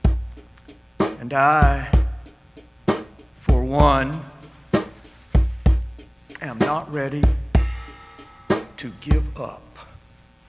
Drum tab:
CC |------|------|------|------|
HH |xxxxxx|xxxxxx|xxxxxx|xxxxxx|
SD |---o--|---o--|---o--|---o--|
BD |o----o|o----o|o----o|o----o|

CC |x-----|
HH |-xxxxx|
SD |---o--|
BD |o----o|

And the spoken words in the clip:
And I, for one, am not ready to give up